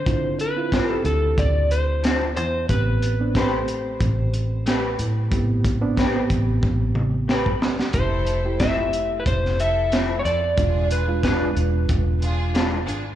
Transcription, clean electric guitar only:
X:1
M:4/4
L:1/8
Q:"Swing 16ths" 1/4=91
K:Am
V:1 name="Clean electric guitar"
z2 [D,F,CE] z3 [D,F,CE] z | z2 [A,CGB] z3 [A,CGB] z | z2 [A,CGB] z3 [A,CGB] z | z2 [F,A,CE] z3 [F,A,CE] z |
z2 [E,^G,DF] z3 [E,G,DF] z |]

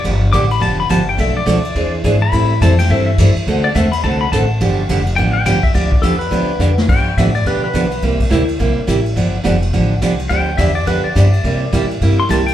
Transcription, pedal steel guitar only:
X:1
M:4/4
L:1/8
Q:"Swing" 1/4=211
K:Gmix
V:1 name="Pedal steel guitar"
z2 d' b a b a g | e d4 z2 b- | b2 a g e e2 z | z d e b a b a2- |
a2 z2 g g g e | d2 A B4- B | g2 e d B B3 | z8 |
z8 | g2 e d B d3- | d3 z2 c' a g |]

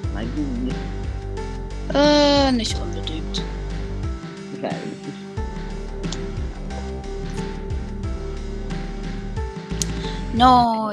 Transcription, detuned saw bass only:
X:1
M:4/4
L:1/16
Q:"Swing 16ths" 1/4=90
K:Gdor
V:1 name="Detuned saw bass" clef=bass
G,,,6- G,,, G,,, F,,,2 G,,,6 | G,,,6- G,,, G,,, z8 | D,,,6- D,,, D,,, C,,2 D,,,6 | D,,,6- D,,, D,,, z2 A,,,2 F,,,2 D,,2 |]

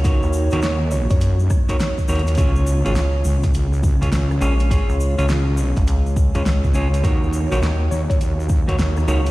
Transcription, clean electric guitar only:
X:1
M:4/4
L:1/16
Q:"Swing 16ths" 1/4=103
K:Ebm
V:1 name="Clean electric guitar"
[EGBd]3 [EGBd] z6 z [EGBd] z2 [EGBd] z | [DFAd]3 [DFAd] z6 z [DFAd] z2 [DFAd] z | [DFAd]3 [DFAd] z6 z [DFAd] z2 [DFAd] z | [EGBd]3 [EGBd] z6 z [EGBd] z2 [EGBd] z |]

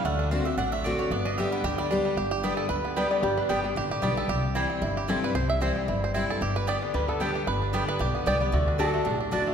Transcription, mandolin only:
X:1
M:4/4
L:1/8
Q:"Swing" 1/4=226
K:G
V:1 name="Mandolin"
f A c e f e d ^c | d _e =e f g d z2 | z2 [B,Gdg] z3 [B,Gdg] z | z2 [B,Gdg] z3 [B,Gdg] z |
z2 [CEcg] z3 [CEcg] z | z2 [CEcg] z3 [CEcg] z | z2 [B,Gdg] z3 [B,Gdg] z | z2 [B,Gdg] z3 [B,Gdg] z |
z2 [A,Fda] z3 [A,Fda] z |]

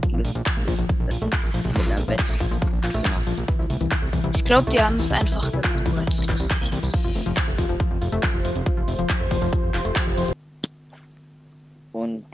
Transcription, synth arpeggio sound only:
X:1
M:4/4
L:1/16
Q:1/4=139
K:F
V:1 name="Synth arpeggio sound" clef=bass
F, F A, F, F, A, F, F, F, F, F A, F, F,, F, C, | F, F A, F, F, A, F, F, F, F, F A, F, F,, F, C, | E, E A, E, E, A, E, E, E, E, E A, E, E,, E, C, | E, E A, E, E, A, E, E, E, E, E, G, E, B, E, G, |
F, F A, F, F, A, F, F, F, F, F A, F, F,, F, C, | F, F A, F, F, A, F, F, F, F, F A, F, F,, F, C, |]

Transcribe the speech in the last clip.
es lustig ist, das mit einer Wette zu, zu machen? Ich glaube, die haben es einfach genommen, weil es lustig ist. Und